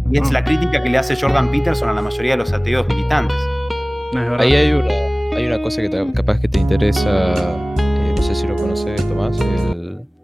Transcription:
<<
  \new Staff \with { instrumentName = "Clean electric guitar" } { \time 4/4 \key cis \mixolydian \tempo 4 = 74 r8 fis'4 gis'2 ais'8 | b'8 ais'4 fis'8 gis'8 dis'4 r8 | r8 fis'4 gis'2 ais'8 | }
  \new Staff \with { instrumentName = "Grand piano" } { \clef bass \time 4/4 \key cis \mixolydian r1 | r1 | cis8 gis8 eis''8 gis8 eis'8 gis8 eis'8 gis8 | }
  \new Staff \with { instrumentName = "Fingered electric bass" } { \clef bass \time 4/4 \key cis \mixolydian b,,4. b,,4. fis,,8 b,,8 | cis,4. cis,2 b,,8 | cis,4. cis,4. gis,,8 b,,8 | }
  \new DrumStaff \with { instrumentName = "Drums" } \drummode { \time 4/4 r4 r4 r4 r4 | r4 r4 r4 r4 | <hh bd>8 hh8 <hh ss>8 hh8 <hh bd>8 hh16 hh16 <hh ss>8 hh16 hh16 | }
>>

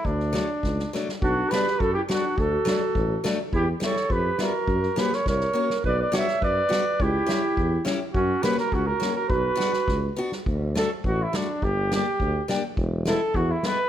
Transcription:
<<
  \new Staff \with { instrumentName = "Flugelhorn" } { \time 2/4 \key d \major \tempo 4 = 104 d'4. r8 | \key b \minor fis'8 b'8 a'16 g'16 fis'8 | a'4. r8 | g'8 cis''8 b'8 ais'8~ |
ais'8 b'16 cis''16 cis''4 | d''16 d''16 e''8 d''4 | g'4. r8 | fis'8 b'16 ais'16 fis'16 ais'8 ais'16 |
b'4. r8 | \key d \major r8 a'8 fis'16 e'16 d'8 | g'8 g'4 r8 | r8 a'8 fis'16 e'16 b'8 | }
  \new Staff \with { instrumentName = "Clarinet" } { \time 2/4 \key d \major r2 | \key b \minor d'8 g'8 fis'16 e'16 d'8 | fis'4. r8 | e'8 a'8 g'8 fis'8~ |
fis'8 g'16 ais'16 ais'4 | b'16 b'16 cis''8 b'4 | e'4. r8 | cis'8 g'16 fis'16 cis'16 fis'8 fis'16 |
fis'4. r8 | \key d \major r2 | r2 | r2 | }
  \new Staff \with { instrumentName = "Steel-string acoustic guitar" } { \time 2/4 \key d \major r8 <fis a d'>8 r8 <fis a d'>8 | \key b \minor r8 <fis b d'>8 r8 <fis b d'>8 | r8 <fis a d'>8 r8 <fis a d'>8 | r8 <g b e'>8 r8 <g b e'>8 |
r8 <ais cis' fis'>8 r8 <ais cis' fis'>8 | r8 <b d' fis'>8 r8 <b d' fis'>8 | r8 <cis' e' g'>8 r8 <cis' e' g'>8 | r8 <ais cis' fis'>8 r8 <ais cis' fis'>8 |
r8 <b d' fis'>8 r8 <b d' fis'>8 | \key d \major r8 <a d' fis'>8 r8 <a d' fis'>8 | r8 <bes d' g'>8 r8 <bes d' g'>8 | r8 <gis b e'>8 r8 <gis b e'>8 | }
  \new Staff \with { instrumentName = "Tuba" } { \clef bass \time 2/4 \key d \major d,4 cis,8 r8 | \key b \minor b,,8 r8 fis,8 r8 | d,8 r8 a,,8 r8 | e,8 r8 eis,8 r8 |
fis,8 r8 c,8 r8 | b,,8 r8 fis,8 r8 | cis,8 r8 e,8 r8 | fis,8 r8 cis,8 r8 |
b,,8 r8 cis,8 r8 | \key d \major d,4 a,,8 r8 | g,,4 d,8 r8 | e,,4 e,8 r8 | }
  \new DrumStaff \with { instrumentName = "Drums" } \drummode { \time 2/4 bd16 sn16 sn8 <bd sn>16 sn16 sn16 sn16 | bd8 sn16 sn16 bd8 sn8 | bd8 sn8 bd8 sn8 | bd8 sn16 sn16 bd8 sn8 |
bd16 sn16 sn16 sn16 <bd sn>16 sn8 sn16 | bd8 sn16 sn16 bd8 sn8 | bd8 sn8 bd8 sn8 | bd8 sn16 sn16 bd8 sn8 |
bd8 sn16 sn16 <bd sn>8. sn16 | <cymc bd>8 sn8 bd8 sn8 | bd8 sn8 bd8 sn8 | bd8 sn8 bd8 sn8 | }
>>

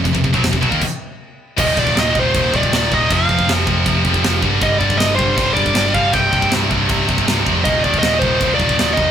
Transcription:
<<
  \new Staff \with { instrumentName = "Lead electric guitar" } { \time 4/4 \key ees \major \tempo 4 = 158 r1 | ees''8 d''8 ees''8 c''4 d''8 d''8 ees''8 | f''4 r2. | ees''8 d''8 ees''8 c''4 d''4 f''8 |
g''4 r2. | ees''8 d''8 ees''8 c''4 d''4 ees''8 | }
  \new Staff \with { instrumentName = "Distorted electric guitar" } { \clef bass \time 4/4 \key ees \major <f, c>16 <f, c>16 <f, c>16 <b, fis>16 <f, c>16 <f, c>16 <b, fis>16 <ees bes>16 r2 | <ees, bes, ees>8 <ees, bes, ees>8 <ees, bes, ees>8 <ees, bes, ees>8 <ees, bes, ees>8 <ees, bes, ees>8 <ees, bes, ees>8 <ees, bes, ees>8 | <f, c f>8 <f, c f>8 <f, c f>8 <f, c f>8 <f, c f>8 <f, c f>8 <f, c f>8 <g, d g>8 | <g, d g>8 <g, d g>8 <g, d g>8 <g, d g>8 <g, d g>8 <g, d g>8 <g, d g>8 <g, d g>8 |
<c, g, c>8 <c, g, c>8 <c, g, c>8 <c, g, c>8 <c, g, c>8 <c, g, c>8 <c, g, c>8 <c, g, c>8 | <ees, bes, ees>8 <ees, bes, ees>8 <ees, bes, ees>8 <ees, bes, ees>8 <ees, bes, ees>8 <ees, bes, ees>8 <ees, bes, ees>8 <ees, bes, ees>8 | }
  \new Staff \with { instrumentName = "Distorted electric guitar" } { \clef bass \time 4/4 \key ees \major <f, c>16 <f, c>16 <f, c>16 <b, fis>16 <f, c>16 <f, c>16 <b, fis>16 <ees bes>16 r2 | <ees, bes, ees>8 <ees, bes, ees>8 <ees, bes, ees>8 <ees, bes, ees>8 <ees, bes, ees>8 <ees, bes, ees>8 <ees, bes, ees>8 <ees, bes, ees>8 | <f, c f>8 <f, c f>8 <f, c f>8 <f, c f>8 <f, c f>8 <f, c f>8 <f, c f>8 <g, d g>8 | <g, d g>8 <g, d g>8 <g, d g>8 <g, d g>8 <g, d g>8 <g, d g>8 <g, d g>8 <g, d g>8 |
<c, g, c>8 <c, g, c>8 <c, g, c>8 <c, g, c>8 <c, g, c>8 <c, g, c>8 <c, g, c>8 <c, g, c>8 | <ees, bes, ees>8 <ees, bes, ees>8 <ees, bes, ees>8 <ees, bes, ees>8 <ees, bes, ees>8 <ees, bes, ees>8 <ees, bes, ees>8 <ees, bes, ees>8 | }
  \new Staff \with { instrumentName = "Picked electric bass" } { \clef bass \time 4/4 \key ees \major f,,16 f,,16 f,,16 b,,16 f,,16 f,,16 b,,16 ees,16 r2 | ees,,8 ees,,8 ees,,8 ees,,8 ees,,8 ees,,8 ees,,8 ees,,8 | f,,8 f,,8 f,,8 f,,8 f,,8 f,,8 f,,8 g,,8 | g,,8 g,,8 g,,8 g,,8 g,,8 g,,8 g,,8 g,,8 |
c,,8 c,,8 c,,8 c,,8 c,,8 c,,8 c,,8 f,,8 | ees,,8 ees,,8 ees,,8 ees,,8 ees,,8 ees,,8 ees,,8 e,,8 | }
  \new DrumStaff \with { instrumentName = "Drums" } \drummode { \time 4/4 <cymc bd>16 bd16 bd16 bd16 <cymc sn>16 bd16 bd16 bd16 <cymc bd>4 r4 | <cymc bd>8 bd16 bd16 <cymc sn>8 bd8 <cymc bd>8 bd16 bd16 <cymc sn>8 bd8 | <cymc bd>8 bd16 bd16 <cymc sn>8 bd8 <cymc bd>8 bd16 bd16 <cymc sn>8 bd8 | <cymc bd>8 bd16 bd16 <cymc sn>8 bd8 <cymc bd>8 bd16 bd16 <cymc sn>8 bd8 |
<cymc bd>8 bd16 bd16 <cymc sn>8 bd8 <cymc bd>8 bd16 bd16 <cymc sn>8 bd8 | <cymc bd>8 bd16 bd16 <cymc sn>8 bd8 <cymc bd>8 bd16 bd16 <cymc sn>8 bd8 | }
>>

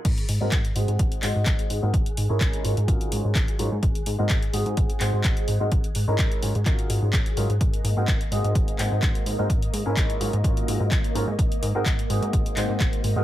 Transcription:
<<
  \new Staff \with { instrumentName = "String machine" } { \time 4/4 \key aes \mixolydian \tempo 4 = 127 <aes' ges'''>1~ | <aes' ges'''>1~ | <aes' ges'''>1~ | <aes' ges'''>1 |
<bes ees''>1~ | <bes ees''>1~ | <bes ees''>1 | }
  \new Staff \with { instrumentName = "Grand piano" } { \time 4/4 \key aes \mixolydian r8. <aes c' ees' ges' bes'>16 r8 <aes c' ees' ges' aes'>4 <aes c' ees' ges' c''>4~ <aes c' ees' ges' c''>16 <aes c' ees' ges' bes'>16 | r8. <aes des' ees' fes' bes'>8. <ges des' ees' f' bes'>16 r16 <ges des' ees' f' bes'>4. <ges des' ees' f' bes'>16 r16 | r8. <aes c' ees' ges' bes'>16 r8 <aes c' ees' ges' aes'>4 <aes c' ees' ges' c''>4~ <aes c' ees' ges' c''>16 <aes c' ees' ges' bes'>16 | r8. <aes des' ees' fes' bes'>8. <ges des' ees' f' bes'>16 r16 <ges des' ees' f' bes'>4. <ges des' ees' f' bes'>16 r16 |
r8. <aes c' ees' ges' bes'>16 r8 <aes c' ees' ges' aes'>4 <aes c' ees' ges' c''>4~ <aes c' ees' ges' c''>16 <aes c' ees' ges' bes'>16 | r8. <aes des' ees' fes' bes'>8. <ges des' ees' f' bes'>16 r16 <ges des' ees' f' bes'>4. <ges des' ees' f' bes'>16 r16 | r8. <aes c' ees' ges' bes'>16 r8 <aes c' ees' ges' aes'>4 <aes c' ees' ges' c''>4~ <aes c' ees' ges' c''>16 <aes c' ees' ges' bes'>16 | }
  \new Staff \with { instrumentName = "Analog synth bass" } { \clef bass \time 4/4 \key aes \mixolydian aes,,8 aes,16 aes,16 r8 aes,16 aes,16 aes,,8 aes,16 aes,16 aes,,16 r16 aes,16 aes,16 | aes,,8 aes,16 aes,16 aes,,8 aes,16 aes,16 aes,,8 aes,16 aes,16 aes,,16 r16 aes,16 aes,16 | aes,,8 aes,16 aes,16 aes,,8 aes,16 aes,16 aes,,8 aes,16 aes,16 aes,,16 r16 aes,16 aes,16 | aes,,8 aes,16 aes,16 aes,,8 aes,16 aes,16 aes,,8 aes,16 aes,16 aes,,16 r16 aes,16 aes,16 |
aes,,8 aes,16 aes,16 aes,,8 aes,16 aes,16 aes,,8 aes,16 aes,16 aes,,16 r16 aes,16 aes,16 | aes,,8 aes,16 aes,16 aes,,8 aes,16 aes,16 aes,,8 aes,16 aes,16 aes,,16 r16 aes,16 aes,16 | aes,,8 aes,16 aes,16 aes,,8 aes,16 aes,16 aes,,8 aes,16 aes,16 aes,,16 r16 aes,16 aes,16 | }
  \new DrumStaff \with { instrumentName = "Drums" } \drummode { \time 4/4 <cymc hh bd>16 hh16 hho8 <hc hh bd>16 hh16 hho16 hh16 <hh bd>16 hh16 <hc hho>8 <hc hh bd>16 hh16 hho8 | <hh bd>16 hh16 hho8 <hc hh bd>16 hh16 hho16 hh16 <hh bd>16 hh16 hho8 <hc hh bd>16 hh16 hho8 | <hh bd>16 hh16 hho8 <hc hh bd>16 hh16 hho16 hh16 <hh bd>16 hh16 <hc hho>8 <hc hh bd>16 hh16 hho8 | <hh bd>16 hh16 hho8 <hc hh bd>16 hh16 hho16 hh16 <hc hh bd>16 hh16 hho8 <hc hh bd>16 hh16 hho16 hh16 |
<hh bd>16 hh16 hho8 <hc hh bd>16 hh16 hho16 hh16 <hh bd>16 hh16 <hc hho>8 <hc hh bd>16 hh16 hho8 | <hh bd>16 hh16 hho8 <hc hh bd>16 hh16 hho16 hh16 <hh bd>16 hh16 hho8 <hc hh bd>16 hh16 hho8 | <hh bd>16 hh16 hho8 <hc hh bd>16 hh16 hho16 hh16 <hh bd>16 hh16 <hc hho>8 <hc hh bd>16 hh16 hho8 | }
>>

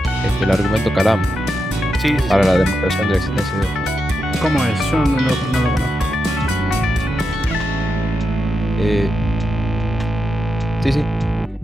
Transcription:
<<
  \new Staff \with { instrumentName = "Clean electric guitar" } { \time 4/4 \key a \major \tempo 4 = 126 fis''8 d''16 fis''8 a'16 cis''8 d''16 a'8 b'16 d''8 b'16 cis''16 | b'8 cis''16 d''8 a'16 b'8 fis'16 d''8 b'16 a'8 b'16 a'16 | fis''8 d''16 fis''8 a'16 cis''8 d''16 a'8 b'16 d''8 b'16 cis''16 | b'8 cis''16 d''8 a'16 b'8 fis'16 d''8 b'16 a'8 <cis'' e'' a''>8~ |
<cis'' e'' a''>1~ | <cis'' e'' a''>1 | }
  \new Staff \with { instrumentName = "Clean electric guitar" } { \time 4/4 \key a \major << { a'8 fis'4 d'8 fis'4 d'8 fis'8 | a'8 fis'4 d'8 fis'4. fis'8 | e'16 fis'8. b16 cis'16 fis'4 b16 cis'16 fis'8 fis'8 | fis'4 cis'8 fis'4 cis'8 e'16 fis'16 <e gis cis'>8~ |
<e gis cis'>1~ | <e gis cis'>1 | } \\ { b,4 d4. b,4. | b,4 d4. b,8 cis8 d8~ | d8 a4. a,4. d8~ | d8 a4. a,4. a,8~ |
a,1~ | a,1 | } >> }
  \new Staff \with { instrumentName = "Fingered electric bass" } { \clef bass \time 4/4 \key a \major b,,8. b,,8. d,8 fis,8. b,,8 r16 a,,8 | b,,8. b,,8. d,8 fis,8. cis,8 r16 d,8 | d,8. d,8. fis,8 a,,8. d,8 r16 cis,8 | d,8. d,8. fis,8 a,,8. d,8 r16 a,,8~ |
a,,1~ | a,,1 | }
  \new DrumStaff \with { instrumentName = "Drums" } \drummode { \time 4/4 <cymc bd>8 <hh bd>8 <hh sn>8 hh8 hh8 <hh bd>8 <hh sn>8 <hh sn>8 | <hh bd>8 <hh bd>8 <hh sn>8 hh8 hh8 <hh bd>8 <hh sn>8 <hh bd>8 | hh8 <hh bd>8 <hh sn>8 hh8 hh8 <hh bd>8 <hh sn>8 <hh sn>8 | <hh bd>8 <hh bd>8 <hh sn>8 hh8 hh8 <hh bd>8 <hh sn>8 <cymc bd>8 |
r4 r4 r4 r4 | r4 r4 r4 r4 | }
>>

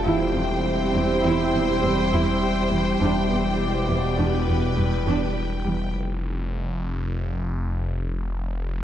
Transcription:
<<
  \new Staff \with { instrumentName = "Violin section" } { \time 5/4 \key e \phrygian \tempo 4 = 102 << { g''1~ g''4~ | g''1~ g''4 | r1 r4 | } \\ { c''1~ c''4~ | c''2 b'2. | r1 r4 | } >> }
  \new Staff \with { instrumentName = "Synth drone" } { \time 5/4 \key e \phrygian << { <c' c''>1~ <c' c''>4 | <b, d''>1~ <b, d''>4 | r1 r4 | } \\ { <g e'>1~ <g e'>4~ | <g e'>1~ <g e'>4 | r1 r4 | } >> }
  \new Staff \with { instrumentName = "Viola section" } { \time 5/4 \key e \phrygian << { g'1~ g'4~ | g'1~ g'4 | r1 r4 | } \\ { e'8 c'8 r8 c'8 e'8 c'8 g8 e'8 r8 g8 | d'8 b8 r8 b8 d'8 b8 g8 d'8 r8 g8 | r1 r4 | } >> }
  \new Staff \with { instrumentName = "Cello section" } { \clef bass \time 5/4 \key e \phrygian e,8 e,8 r8 e,8 e,8 e,8 e,8 e,8 r8 e,8 | e,8 e,8 r8 e,8 e,8 e,8 e,8 e,8 r8 e,8 | r1 r4 | }
  \new Staff \with { instrumentName = "Detuned saw bass" } { \clef bass \time 5/4 \key e \phrygian e,,1~ e,,4 | e,,1~ e,,4 | f,,1~ f,,4 | }
>>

